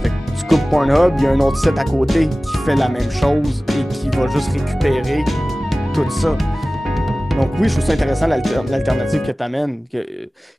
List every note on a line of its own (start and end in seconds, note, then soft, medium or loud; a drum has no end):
0.00 1.61 G#3 medium
0.00 1.61 B3 medium
0.00 1.61 D#4 medium
0.00 1.61 E4 medium
0.04 0.15 F#1 loud
0.04 0.18 E3 medium
0.04 0.18 B3 medium
0.04 0.19 D#4 medium
0.04 0.19 G#4 loud
0.04 kick medium
0.04 closed hi-hat medium
0.04 high conga medium
0.04 low conga soft
0.27 0.38 F#1 loud
0.27 0.43 E5 medium
0.27 closed hi-hat medium
0.27 low conga medium
0.42 0.53 F5 medium
0.49 0.72 F#1 medium
0.49 0.64 E3 medium
0.49 0.80 G#3 medium
0.49 0.64 B3 medium
0.49 0.80 C#4 medium
0.49 0.64 D#4 medium
0.49 0.80 F#4 medium
0.49 0.64 G#4 medium
0.49 0.80 B4 medium
0.49 0.66 F#5 loud
0.49 snare loud
0.49 closed hi-hat medium
0.49 low conga soft
0.61 0.76 G#5 medium
0.61 high conga medium
0.73 0.87 B3 soft
0.73 0.87 D#4 soft
0.73 0.87 G#4 soft
0.73 0.89 A#5 loud
0.73 closed hi-hat soft
0.73 low conga medium
0.84 1.27 F#1 medium
0.84 0.99 C#5 medium
0.84 low conga soft
0.95 1.09 E3 medium
0.95 1.56 G#3 medium
0.95 1.09 B3 medium
0.95 1.56 C#4 medium
0.95 1.09 D#4 medium
0.95 1.56 F#4 medium
0.95 1.09 G#4 medium
0.95 1.56 C#5 medium
0.95 1.11 E5 medium
0.95 kick medium
0.95 closed hi-hat medium
1.09 1.23 G#5 medium
1.17 1.33 B3 soft
1.17 1.33 D#4 soft
1.17 1.32 G#4 soft
1.17 closed hi-hat medium
1.17 high conga medium
1.22 1.33 A#5 medium
1.29 1.62 E1 medium
1.29 1.44 B5 medium
1.29 high conga medium
1.40 1.57 C#6 medium
1.40 closed hi-hat medium
1.40 low conga medium
1.52 1.68 D#6 medium
1.52 low conga medium
1.63 1.74 G#1 loud
1.63 4.79 C#3 medium
1.63 1.77 F#3 medium
1.63 4.79 F#3 medium
1.63 2.00 G#3 medium
1.63 1.78 A#3 medium
1.63 4.79 A#3 medium
1.63 2.00 C#4 medium
1.63 1.78 C#4 medium
1.63 1.78 F4 medium
1.63 2.00 F#4 medium
1.63 2.00 A#4 medium
1.63 1.76 C#6 medium
1.63 kick loud
1.63 closed hi-hat medium
1.63 high conga medium
1.78 1.84 A#5 medium
1.86 2.08 C#2 medium
1.86 closed hi-hat medium
1.86 low conga medium
2.08 2.31 G#1 medium
2.08 2.23 F#3 medium
2.08 2.39 G#3 medium
2.08 2.23 A#3 medium
2.08 2.39 C#4 medium
2.08 2.23 C#4 medium
2.08 2.23 F4 medium
2.08 2.40 F#4 medium
2.08 2.39 C#5 medium
2.08 snare loud
2.08 closed hi-hat loud
2.20 high conga medium
2.31 closed hi-hat medium
2.31 low conga medium
2.43 2.65 G#2 medium
2.43 2.59 D#6 medium
2.54 2.68 F#3 medium
2.54 3.16 G#3 medium
2.54 2.68 A#3 medium
2.54 3.16 C#4 medium
2.54 2.69 C#4 medium
2.54 2.69 F4 loud
2.54 3.16 F#4 medium
2.54 3.16 G#4 medium
2.54 2.71 C#6 medium
2.54 kick loud
2.54 closed hi-hat medium
2.65 2.87 G#1 medium
2.65 2.81 A#5 loud
2.77 2.91 A#3 soft
2.77 2.91 C#4 soft
2.77 2.91 F4 medium
2.77 2.93 F#5 medium
2.77 snare soft
2.77 closed hi-hat medium
2.77 high conga medium
2.88 3.04 D#5 medium
2.88 low conga medium
2.99 3.10 G#1 loud
2.99 3.12 C#5 medium
2.99 snare soft
2.99 closed hi-hat medium
3.11 3.22 F#1 medium
3.11 3.20 F#4 medium
3.22 3.33 G#1 medium
3.22 3.36 F#3 medium
3.22 3.36 A#3 medium
3.22 3.36 C#4 medium
3.22 3.37 F4 medium
3.22 kick loud
3.22 closed hi-hat medium
3.22 high conga medium
3.33 low conga soft
3.44 3.56 G#1 loud
3.44 snare soft
3.44 closed hi-hat medium
3.44 low conga medium
3.68 3.90 G#1 medium
3.68 3.82 F#3 medium
3.68 3.98 G#3 medium
3.68 3.82 A#3 medium
3.68 3.98 C#4 medium
3.68 3.82 C#4 medium
3.68 3.82 F4 medium
3.68 3.99 F#4 medium
3.68 3.99 C#5 medium
3.68 snare loud
3.68 closed hi-hat medium
3.79 high conga medium
3.90 snare soft
3.90 closed hi-hat medium
3.90 low conga medium
4.02 4.45 G#1 medium
4.02 4.15 D#5 medium
4.12 4.27 F#3 medium
4.12 4.74 G#3 medium
4.12 4.27 A#3 medium
4.12 4.74 C#4 medium
4.12 4.27 C#4 medium
4.12 4.27 F4 medium
4.12 4.74 F#4 medium
4.12 4.74 C#5 medium
4.12 4.28 F#5 medium
4.12 kick loud
4.12 closed hi-hat medium
4.26 4.40 A#5 loud
4.36 4.50 A#3 soft
4.36 4.50 C#4 soft
4.36 4.50 F4 medium
4.36 4.51 G#5 medium
4.36 snare soft
4.36 closed hi-hat medium
4.36 high conga medium
4.47 4.80 F#1 medium
4.47 4.61 B4 soft
4.47 low conga medium
4.58 4.72 F#3 medium
4.58 4.73 A#3 medium
4.58 4.73 C#4 medium
4.58 4.73 F4 soft
4.58 4.73 D#5 medium
4.58 closed hi-hat medium
4.71 4.84 F#5 medium
4.80 4.92 F#1 medium
4.80 7.97 B2 medium
4.80 4.95 E3 medium
4.80 5.17 G#3 medium
4.80 7.96 G#3 medium
4.80 4.95 B3 medium
4.80 5.17 C#4 medium
4.80 4.95 D#4 medium
4.80 7.97 D#4 medium
4.80 7.97 E4 medium
4.80 5.17 F#4 medium
4.80 4.95 G#4 medium
4.80 5.17 B4 medium
4.80 4.92 G#5 medium
4.80 kick loud
4.80 closed hi-hat medium
4.80 high conga medium
4.91 5.00 A#5 loud
4.99 5.06 G#5 medium
5.04 5.25 B1 medium
5.04 5.19 F#5 medium
5.04 snare soft
5.04 closed hi-hat medium
5.04 low conga medium
5.17 5.31 A#5 medium
5.25 5.48 F#1 medium
5.25 5.41 E3 medium
5.25 5.57 G#3 medium
5.25 5.57 A#3 medium
5.25 5.41 B3 medium
5.25 5.57 C#4 medium
5.25 5.41 D#4 medium
5.25 5.57 F#4 medium
5.25 5.41 G#4 medium
5.25 5.65 B5 loud
5.25 snare loud
5.25 closed hi-hat medium
5.37 high conga medium
5.49 closed hi-hat medium
5.49 low conga medium
5.60 5.82 F#2 medium
5.60 5.76 A#5 medium
5.71 5.86 E3 medium
5.71 6.33 G#3 medium
5.71 5.86 B3 medium
5.71 6.33 C#4 medium
5.71 5.86 D#4 medium
5.71 6.33 F#4 medium
5.71 5.86 G#4 medium
5.71 6.33 B4 medium
5.71 5.87 G#5 medium
5.71 kick loud
5.71 closed hi-hat medium
5.83 6.05 F#1 medium
5.83 5.97 B5 loud
5.94 6.09 B3 soft
5.94 6.09 D#4 medium
5.94 6.09 G#4 medium
5.94 6.09 A#5 medium
5.94 closed hi-hat medium
5.94 high conga medium
6.06 6.21 C#6 medium
6.06 low conga medium
6.17 6.28 F#1 loud
6.17 6.32 B5 medium
6.17 snare soft
6.17 closed hi-hat medium
6.29 6.39 E1 medium
6.29 6.42 E5 medium
6.39 6.51 F#1 medium
6.39 6.54 E3 medium
6.39 6.54 B3 medium
6.39 6.54 D#4 medium
6.39 6.54 G#4 medium
6.39 6.56 G#5 loud
6.39 kick medium
6.39 closed hi-hat medium
6.39 high conga medium
6.52 6.67 B5 loud
6.52 low conga soft
6.62 6.74 F#1 loud
6.62 7.55 A#5 medium
6.62 high tom medium
6.62 low conga medium
6.74 high tom medium
6.85 7.07 F#1 medium
6.85 6.99 E3 medium
6.85 7.16 G#3 medium
6.85 7.00 B3 medium
6.85 7.16 C#4 medium
6.85 7.00 D#4 medium
6.85 7.16 F#4 medium
6.85 7.00 G#4 medium
6.85 7.16 B4 medium
6.85 low conga soft
6.97 kick medium
6.97 high conga medium
7.08 mid tom medium
7.08 low conga medium
7.19 7.63 F#1 medium
7.19 low conga soft
7.31 7.45 E3 medium
7.31 7.92 G#3 medium
7.31 7.45 B3 loud
7.31 7.92 C#4 medium
7.31 7.45 D#4 loud
7.31 7.92 F#4 medium
7.31 7.45 G#4 loud
7.31 7.92 B4 medium
7.31 kick loud
7.31 mid tom medium
7.42 kick medium
7.42 high conga medium
7.53 7.69 B3 soft
7.53 7.68 D#4 medium
7.53 7.68 G#4 medium
7.53 7.75 G#5 medium
7.53 high conga medium
7.64 7.97 E1 medium
7.64 floor tom medium
7.64 high conga medium
7.76 7.91 E3 medium
7.76 7.91 B3 medium
7.76 7.91 D#4 medium
7.76 7.91 G#4 medium
7.76 7.98 D#5 medium
7.76 floor tom medium
7.76 low conga medium
7.87 snare loud
7.87 low conga medium
7.99 8.31 G#1 medium
7.99 8.48 D#3 medium
7.99 8.13 F#3 medium
7.99 8.36 G#3 medium
7.99 8.13 B3 medium
7.99 8.36 C#4 medium
7.99 8.14 D#4 medium
7.99 8.36 F#4 medium
7.99 8.14 G#4 medium
7.99 8.36 B4 medium
7.99 8.47 F#5 medium
7.99 kick medium
7.99 closed hi-hat medium
7.99 high conga medium
7.99 low conga soft
8.10 low conga soft
8.21 closed hi-hat medium
8.21 low conga medium
8.33 8.44 F#1 medium
8.33 low conga soft
8.44 8.70 B2 medium
8.44 8.59 F#3 medium
8.44 8.75 G#3 medium
8.44 8.59 B3 medium
8.44 8.75 C#4 medium
8.44 8.59 D#4 medium
8.44 8.75 F#4 medium
8.44 8.59 G#4 medium
8.44 8.75 A#4 medium
8.44 8.69 D#5 medium
8.44 snare loud
8.44 closed hi-hat medium
8.56 8.78 G#1 medium
8.56 high conga medium
8.67 9.30 G#2 medium
8.67 9.30 C#5 medium
8.67 closed hi-hat medium
8.67 low conga medium
8.78 9.11 G#1 medium
8.89 9.04 F#3 medium
8.89 9.30 G#3 medium
8.89 9.05 B3 medium
8.89 9.30 C#4 medium
8.89 9.05 D#4 medium
8.89 9.30 F#4 medium
8.89 9.05 G#4 medium
8.89 9.30 B4 medium
8.89 kick medium
8.89 closed hi-hat medium
9.01 low conga soft
9.12 9.24 G#2 medium
9.12 9.28 B3 soft
9.12 9.27 D#4 soft
9.12 9.27 G#4 soft
9.12 closed hi-hat medium
9.12 high conga medium
9.24 muted upright bass stroke soft
9.24 low conga medium